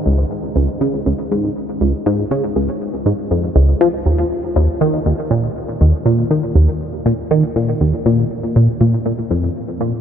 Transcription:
\new Staff \with { instrumentName = "Synth arpeggio sound" } { \clef bass \time 4/4 \key des \major \tempo 4 = 120 des,8 r8 des,16 r16 des8 des,8 aes,8 r8 des,16 r16 | aes,8 des16 r16 des,16 r8. aes,8 f,8 des,8 f8 | ees,8 r8 ees,16 r16 ees8 ees,8 bes,8 r8 ees,16 r16 | bes,8 ees16 r16 ees,16 r8. bes,8 ees16 r16 bes,8 ees,16 r16 |
bes,8 r8 bes,16 r16 bes,8 bes,8 f,8 r8 bes,16 r16 | }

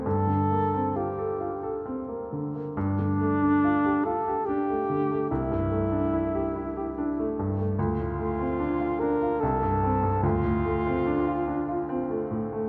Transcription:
<<
  \new Staff \with { instrumentName = "Alto saxophone" } { \time 3/4 \key g \dorian \tempo 4 = 72 a'4 g'4 r4 | d'4. a'8 g'4 | e'2~ e'8 r8 | f'4. bes'8 a'4 |
f'2~ f'8 r8 | }
  \new Staff \with { instrumentName = "Grand piano" } { \time 3/4 \key g \dorian g,16 d16 bes16 c'16 f'16 a'16 f'16 a'16 c'16 bes16 d16 bes16 | g,16 d16 a16 d'16 f'16 g'16 f'16 g'16 d'16 a16 d16 a16 | c,16 g,16 a16 d'16 e'16 g'16 e'16 g'16 d'16 a16 g,16 a16 | d,16 a,16 a16 c'16 d'16 f'16 d'16 f'16 c,16 g,16 c'16 g,16 |
d,16 a,16 a16 c'16 d'16 f'16 d'16 f'16 c'16 a16 a,16 a16 | }
>>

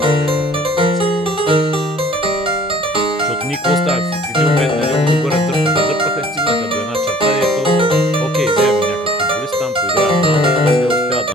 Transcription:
<<
  \new Staff \with { instrumentName = "Harpsichord" } { \time 12/8 \key aes \lydian \tempo 4. = 84 << { bes'8 c''8 d''16 c''16 bes'8 aes'8 g'16 aes'16 bes'8 g'8 c''16 d''16 ees''8 f''8 ees''16 d''16 | ees''8 f''8 g''16 aes''16 f''8 ees''8 aes''16 g''16 f''8 g''8 aes''8 bes''8 aes''8 g''16 f''16 | ees''8 f''8 g''16 f''16 ees''8 d''8 c''16 d''16 ees''8 c''8 aes'16 bes'16 c''8 d''8 c''16 bes'16 | \key g \phrygian c''8 d''8 ees''16 f''16 d''8 c''8 f''16 ees''16 d''8 ees''8 f''8 g''8 f''8 ees''16 d''16 | } \\ { f'2. ees'2. | ees'1. | ees'2. ees'2. | aes'2. g'2. | } >> }
  \new Staff \with { instrumentName = "Harpsichord" } { \clef bass \time 12/8 \key aes \lydian d4. f4. ees4. g4. | aes4. f4. ees16 d16 c16 bes,16 c16 d16 ees8 f8 ees8 | g4. bes4. aes8 g8 f8 ees4. | \key g \phrygian aes2. g16 f16 ees16 d16 c16 d16 b,4. | }
>>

